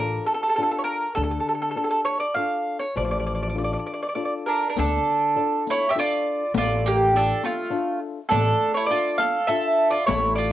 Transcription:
0.00 0.16 A1 medium
0.00 0.46 D4 soft
0.00 0.46 F4 soft
0.00 0.46 A4 soft
0.00 0.26 A#4 medium
0.26 0.33 A4 medium
0.34 0.41 A4 medium
0.43 0.48 A4 medium
0.49 0.54 A4 medium
0.56 1.05 D4 soft
0.56 1.06 F4 soft
0.56 0.61 A4 medium
0.56 1.06 A4 soft
0.63 0.70 A4 medium
0.71 0.78 A4 medium
0.78 0.83 C#5 medium
0.84 1.13 A#4 medium
1.15 1.36 D2 loud
1.15 1.74 D3 medium
1.15 1.22 A4 medium
1.23 1.30 A4 medium
1.31 1.39 A4 medium
1.40 1.47 A4 soft
1.49 1.53 A4 medium
1.55 1.61 A4 soft
1.62 1.70 A4 medium
1.71 1.76 A4 medium
1.76 2.23 D4 soft
1.76 2.24 F4 soft
1.76 2.24 A4 soft
1.76 1.83 A4 soft
1.84 1.90 A4 medium
1.91 2.00 A4 medium
2.05 2.19 C#5 loud
2.20 2.34 D5 medium
2.35 2.83 D4 soft
2.35 2.84 F4 soft
2.35 2.84 A4 soft
2.35 2.77 F5 loud
2.80 2.94 C#5 medium
2.96 3.74 A1 loud
2.96 3.54 F3 medium
2.96 3.04 D5 medium
3.05 3.10 D5 medium
3.11 3.18 D5 medium
3.20 3.25 D5 medium
3.27 3.33 D5 medium
3.35 3.41 D5 soft
3.43 3.48 D5 medium
3.50 3.56 D5 medium
3.55 4.03 D4 soft
3.55 4.04 F4 soft
3.55 4.04 A4 soft
3.55 3.63 D5 medium
3.64 3.71 D5 soft
3.73 3.78 D5 medium
3.79 3.85 D5 soft
3.87 3.92 D5 medium
3.94 4.01 D5 medium
4.03 4.08 D5 medium
4.09 4.14 D5 medium
4.15 4.64 D4 soft
4.15 4.64 F4 soft
4.15 4.65 A4 soft
4.15 4.24 D5 medium
4.25 4.33 D5 medium
4.46 4.68 D4 medium
4.46 4.68 A#4 medium
4.70 4.76 D4 soft
4.70 4.77 A#4 medium
4.76 4.97 D2 medium
4.76 5.34 D3 medium
4.76 5.63 D4 medium
4.76 5.63 A4 medium
4.76 riq medium
5.36 5.83 D4 soft
5.36 5.83 F4 soft
5.36 5.84 A4 soft
5.67 5.89 E4 medium
5.67 5.91 C#5 loud
5.67 riq soft
5.89 5.95 G4 medium
5.89 5.96 E5 medium
5.95 6.42 D4 soft
5.95 6.42 F4 soft
5.95 6.52 F4 medium
5.95 6.43 A4 soft
6.00 6.52 D5 loud
6.54 7.30 A1 loud
6.54 7.11 A3 medium
6.54 6.83 F4 medium
6.54 6.86 D5 loud
6.54 riq medium
6.86 7.12 A#3 medium
6.86 7.13 G4 medium
7.12 7.59 D4 soft
7.12 7.60 F4 soft
7.12 7.60 A4 soft
7.16 7.42 D4 medium
7.16 7.42 A4 medium
7.44 7.98 A3 medium
7.44 7.99 F4 medium
7.44 riq soft
7.70 8.18 D4 medium
7.70 8.18 F4 soft
7.70 8.18 A4 soft
8.29 8.50 A1 loud
8.29 8.87 A3 medium
8.29 8.72 D4 medium
8.29 8.71 A4 loud
8.29 riq medium
8.74 8.89 E4 medium
8.74 8.86 C#5 medium
8.86 9.37 D4 soft
8.86 9.15 D5 loud
8.91 9.17 F4 medium
8.91 9.37 F4 soft
8.91 9.37 A4 soft
9.18 9.47 A4 medium
9.18 9.49 F5 loud
9.18 riq soft
9.47 9.96 D4 medium
9.47 9.96 F4 soft
9.47 9.90 A4 medium
9.47 9.96 A4 medium
9.47 9.90 E5 loud
9.90 10.06 F4 medium
9.90 10.05 D5 medium
10.06 10.52 A1 loud
10.06 10.52 A3 medium
10.06 10.35 E4 medium
10.06 10.35 C#5 medium
10.06 riq medium
10.35 10.52 F4 medium
10.35 10.52 D5 medium

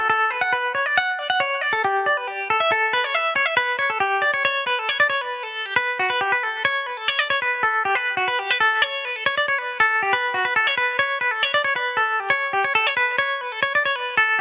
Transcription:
0.10 0.30 A4 medium
0.30 0.41 B4 medium
0.41 0.52 F#5 medium
0.53 0.74 B4 medium
0.75 0.86 C#5 medium
0.86 0.96 D5 medium
0.97 1.19 F#5 medium
1.19 1.29 D5 medium
1.30 1.40 F#5 medium
1.40 1.61 C#5 medium
1.61 1.72 D5 medium
1.73 1.83 A4 medium
1.84 2.05 G4 medium
2.06 2.17 D5 medium
2.17 2.27 B4 medium
2.27 2.49 G4 medium
2.50 2.60 A4 medium
2.60 2.70 E5 medium
2.72 2.92 A4 medium
2.93 3.04 B4 medium
3.04 3.15 C#5 medium
3.15 3.35 E5 medium
3.36 3.46 C#5 medium
3.46 3.56 E5 medium
3.57 3.78 B4 medium
3.79 3.90 C#5 medium
3.90 4.00 A4 medium
4.00 4.22 G4 medium
4.22 4.33 D5 medium
4.34 4.44 C#5 medium
4.45 4.66 C#5 medium
4.67 4.79 B4 medium
4.79 4.89 A4 medium
4.89 4.99 C#5 medium
5.00 5.09 D5 medium
5.10 5.21 C#5 medium
5.21 5.43 B4 medium
5.43 5.66 A4 medium
5.66 5.76 G4 medium
5.76 5.97 B4 medium
5.99 6.09 F#4 medium
6.10 6.20 B4 medium
6.21 6.31 G4 medium
6.32 6.43 B4 medium
6.43 6.64 A4 medium
6.65 6.86 C#5 medium
6.86 6.97 B4 medium
6.97 7.08 A4 medium
7.08 7.19 C#5 medium
7.19 7.29 D5 medium
7.30 7.40 C#5 medium
7.42 7.62 B4 medium
7.63 7.84 A4 medium
7.85 7.95 G4 medium
7.95 8.16 B4 medium
8.17 8.27 F#4 medium
8.28 8.39 B4 medium
8.39 8.51 G4 medium
8.51 8.60 B4 medium
8.60 8.82 A4 medium
8.82 9.05 C#5 medium
9.05 9.16 B4 medium
9.16 9.26 A4 medium
9.26 9.36 C#5 medium
9.38 9.47 D5 medium
9.48 9.58 C#5 medium
9.58 9.80 B4 medium
9.80 10.02 A4 medium
10.03 10.13 G4 medium
10.13 10.34 B4 medium
10.34 10.45 F#4 medium
10.45 10.56 B4 medium
10.56 10.67 A4 medium
10.67 10.77 C#5 medium
10.78 10.99 B4 medium
10.99 11.21 C#5 medium
11.21 11.31 B4 medium
11.31 11.43 A4 medium
11.43 11.54 C#5 medium
11.54 11.64 D5 medium
11.64 11.76 C#5 medium
11.76 11.98 B4 medium
11.97 12.20 A4 medium
12.20 12.31 G4 medium
12.30 12.52 C#5 medium
12.53 12.64 G4 medium
12.64 12.75 C#5 medium
12.75 12.87 A4 medium
12.87 12.96 C#5 medium
12.97 13.18 B4 medium
13.18 13.41 C#5 medium
13.41 13.52 B4 medium
13.52 13.62 A4 medium
13.63 13.73 C#5 medium
13.75 13.85 D5 medium
13.85 13.96 C#5 medium
13.96 14.17 B4 medium
14.17 14.39 A4 medium

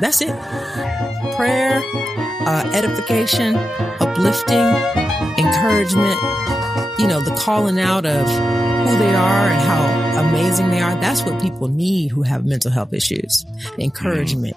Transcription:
0.27 0.35 A#2 medium
0.27 0.36 C#4 soft
0.52 0.60 A#2 soft
0.52 0.62 C#4 soft
0.75 0.83 A#2 soft
0.75 0.85 C#4 soft
0.75 1.21 F5 medium
1.00 1.08 A#2 soft
1.00 1.09 C#4 soft
1.23 1.31 A#2 soft
1.23 1.32 C#4 soft
1.23 1.70 C#5 soft
1.23 1.50 G#5 medium
1.47 1.55 A#2 soft
1.47 1.56 C#4 soft
1.47 1.72 A#5 medium
1.69 1.78 A#2 soft
1.69 1.78 C#4 soft
1.69 2.18 G#4 medium
1.69 1.84 C6 medium
1.82 2.05 C#6 medium
1.93 2.01 A#2 soft
1.93 2.02 C#4 soft
2.05 2.10 C6 medium
2.16 2.24 A#2 medium
2.16 2.26 D#4 soft
2.16 2.64 F#4 soft
2.16 2.63 A#5 medium
2.40 2.48 A#2 soft
2.40 2.48 D#4 soft
2.63 2.71 A#2 medium
2.63 2.72 D#4 medium
2.63 3.10 A#4 medium
2.63 3.76 D#5 medium
2.86 2.94 A#2 medium
2.86 2.94 D#4 soft
3.09 3.18 A2 medium
3.09 3.17 F4 medium
3.09 3.55 C5 medium
3.33 3.41 A2 medium
3.33 3.41 F4 soft
3.54 3.64 A2 medium
3.54 3.62 F4 medium
3.54 4.01 C5 medium
3.79 3.87 A2 medium
3.79 3.87 F4 medium
4.01 4.09 A#2 medium
4.01 4.09 C#4 medium
4.01 4.49 A#4 medium
4.24 4.32 A#2 medium
4.24 4.32 C#4 medium
4.47 4.55 A#2 medium
4.47 4.55 C#4 medium
4.47 4.96 C#5 medium
4.47 4.93 F5 medium
4.71 4.79 A#2 medium
4.71 4.80 C#4 medium
4.96 5.04 D#2 medium
4.96 5.04 D#4 medium
4.96 5.44 D#5 medium
4.96 5.01 F#5 medium
5.09 5.17 G#5 medium
5.21 5.29 D#2 medium
5.21 5.29 D#4 soft
5.35 5.47 A#5 medium
5.44 5.53 F2 medium
5.44 5.52 D#4 medium
5.44 5.95 C5 medium
5.44 5.68 A5 medium
5.69 5.78 F2 medium
5.69 5.79 D#4 soft
5.69 5.77 C6 medium
5.94 6.03 A#2 medium
5.94 6.05 C#4 soft
5.94 7.80 A#4 medium
5.94 6.51 C6 medium
6.22 6.30 A#2 soft
6.22 6.31 C#4 soft
6.48 6.56 A#2 medium
6.48 6.57 C#4 soft
6.48 7.84 A#5 medium
6.75 6.84 A#2 medium
6.75 6.83 C#4 soft
7.02 7.10 A#2 medium
7.02 7.10 C#4 soft
7.29 7.37 A#2 soft
7.29 7.37 C#4 soft
7.56 7.64 A#2 medium
7.56 7.64 C#4 soft
7.83 7.92 A#2 soft
7.83 7.91 C#4 soft
8.11 11.33 A#2 medium
8.11 11.33 C#4 medium
8.11 11.34 F4 medium
8.11 11.33 A#5 medium

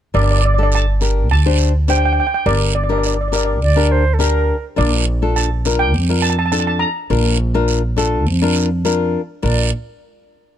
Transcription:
0.14 1.31 G1 loud
0.14 0.40 D4 medium
0.14 0.40 G4 medium
0.14 0.41 A#4 medium
0.14 0.22 D5 medium
0.14 long guiro medium
0.23 0.30 D5 medium
0.31 0.37 D5 medium
0.38 0.44 D5 medium
0.45 0.53 D5 medium
0.54 0.84 D4 medium
0.54 0.61 D5 medium
0.58 0.84 G4 medium
0.58 0.84 A4 medium
0.63 0.69 D5 medium
0.72 1.30 A5 loud
0.72 short guiro medium
1.01 1.27 D4 medium
1.01 1.27 G4 medium
1.01 1.27 A#4 medium
1.01 short guiro medium
1.30 2.19 D2 medium
1.30 1.90 A5 loud
1.30 long guiro medium
1.46 1.72 D4 medium
1.46 1.72 G4 medium
1.46 1.72 C5 medium
1.58 short guiro medium
1.88 2.23 D4 medium
1.88 2.23 G4 medium
1.88 2.23 C5 medium
1.88 1.96 G5 medium
1.88 short guiro medium
1.97 2.04 G5 medium
2.06 2.11 G5 medium
2.13 2.19 G5 medium
2.20 2.26 G5 medium
2.27 2.33 G5 medium
2.34 2.41 G5 medium
2.46 3.62 G1 loud
2.46 2.72 D4 medium
2.46 2.72 G4 medium
2.46 2.72 A#4 medium
2.46 2.74 D5 medium
2.46 long guiro medium
2.75 2.82 D5 medium
2.84 2.91 D5 soft
2.89 3.16 D4 medium
2.89 3.16 G4 medium
2.89 3.16 A#4 medium
2.89 2.97 D5 medium
2.98 3.05 D5 medium
3.04 3.13 D5 medium
3.04 short guiro medium
3.14 3.20 D5 soft
3.21 3.27 D5 medium
3.28 3.59 D4 medium
3.28 3.35 D5 soft
3.32 3.59 G4 medium
3.32 3.59 A#4 medium
3.32 3.43 D5 medium
3.32 short guiro medium
3.45 3.52 D5 medium
3.62 4.50 D2 medium
3.62 3.93 D5 loud
3.62 long guiro medium
3.76 4.03 D4 medium
3.76 4.03 G4 medium
3.76 4.03 A#4 loud
3.92 4.15 C5 loud
4.14 4.22 A4 medium
4.19 4.55 D4 medium
4.19 4.55 G4 medium
4.19 4.55 A#4 loud
4.19 4.65 A#4 medium
4.19 short guiro medium
4.76 5.94 A#1 loud
4.76 5.04 D4 medium
4.76 5.04 F4 medium
4.76 5.04 A#4 medium
4.76 5.32 D5 medium
4.76 long guiro medium
5.22 5.48 D4 medium
5.22 5.48 F4 medium
5.22 5.49 A4 medium
5.36 5.82 A5 medium
5.36 short guiro medium
5.65 5.92 D4 medium
5.65 5.92 F4 medium
5.65 5.92 A#4 medium
5.65 short guiro medium
5.79 6.24 G5 loud
5.94 6.83 F2 medium
5.94 long guiro medium
6.09 6.36 D4 medium
6.09 6.36 F4 medium
6.09 6.36 A#4 medium
6.22 6.29 A5 loud
6.22 short guiro medium
6.30 6.38 A5 medium
6.39 6.44 A5 medium
6.46 6.51 A5 medium
6.52 6.87 D4 medium
6.52 6.88 F4 medium
6.52 6.88 A4 medium
6.52 6.58 A5 medium
6.52 short guiro medium
6.60 6.66 A5 medium
6.67 6.76 A5 medium
6.79 8.80 A#5 loud
7.10 8.26 A#1 loud
7.10 7.37 D4 medium
7.10 7.37 F4 medium
7.10 7.37 A#4 medium
7.10 long guiro medium
7.54 7.81 D4 medium
7.54 7.81 F4 medium
7.54 7.81 A#4 medium
7.68 short guiro medium
7.96 8.24 D4 medium
7.96 8.24 F4 medium
7.96 8.24 A4 loud
7.96 short guiro medium
8.26 9.15 F2 medium
8.26 long guiro medium
8.42 8.68 D4 medium
8.42 8.68 F4 medium
8.42 8.68 A#4 loud
8.56 short guiro medium
8.85 9.20 D4 medium
8.85 9.20 F4 medium
8.85 9.20 A#4 loud
8.85 short guiro medium
9.42 9.70 A#1 medium
9.42 9.70 D4 medium
9.42 9.70 F4 medium
9.42 9.70 A#4 medium
9.42 9.70 D5 medium
9.42 long guiro medium

